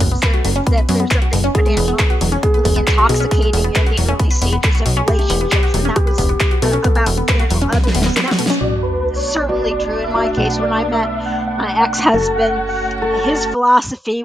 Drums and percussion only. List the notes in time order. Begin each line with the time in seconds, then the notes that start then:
0.00 kick, open hi-hat
0.11 closed hi-hat
0.22 kick, clap, closed hi-hat
0.34 closed hi-hat
0.45 open hi-hat
0.56 closed hi-hat
0.67 kick, closed hi-hat
0.78 closed hi-hat
0.89 open hi-hat
1.00 closed hi-hat
1.11 kick, clap, closed hi-hat
1.22 closed hi-hat
1.33 open hi-hat
1.44 closed hi-hat
1.55 kick, closed hi-hat
1.66 closed hi-hat
1.77 open hi-hat
1.88 closed hi-hat
1.99 kick, clap, closed hi-hat
2.10 closed hi-hat
2.21 open hi-hat
2.32 closed hi-hat
2.43 kick, closed hi-hat
2.54 closed hi-hat
2.65 kick, open hi-hat
2.76 closed hi-hat
2.87 kick, clap, closed hi-hat
2.98 closed hi-hat
3.09 open hi-hat
3.20 closed hi-hat
3.31 kick, closed hi-hat
3.42 closed hi-hat
3.53 open hi-hat
3.64 closed hi-hat
3.75 kick, clap, closed hi-hat
3.86 closed hi-hat
3.97 open hi-hat
4.08 closed hi-hat
4.20 kick, closed hi-hat
4.31 closed hi-hat
4.42 open hi-hat
4.53 closed hi-hat
4.64 kick, clap, closed hi-hat
4.75 closed hi-hat
4.86 open hi-hat
4.97 closed hi-hat
5.08 kick, closed hi-hat
5.19 closed hi-hat
5.30 open hi-hat
5.41 closed hi-hat
5.52 kick, clap, closed hi-hat
5.63 closed hi-hat
5.74 open hi-hat
5.85 closed hi-hat
5.96 kick, closed hi-hat
6.07 closed hi-hat
6.18 kick, open hi-hat
6.29 closed hi-hat
6.40 kick, clap, closed hi-hat
6.51 closed hi-hat
6.62 open hi-hat
6.73 closed hi-hat
6.84 kick, closed hi-hat
6.95 closed hi-hat
7.06 open hi-hat
7.17 closed hi-hat
7.28 kick, clap, closed hi-hat
7.39 closed hi-hat
7.50 open hi-hat
7.62 closed hi-hat
7.72 kick, snare, closed hi-hat
7.84 snare, closed hi-hat
7.95 open hi-hat
8.02 snare, closed hi-hat
8.17 snare, clap, closed hi-hat
8.28 snare, closed hi-hat
8.39 open hi-hat
8.46 snare, closed hi-hat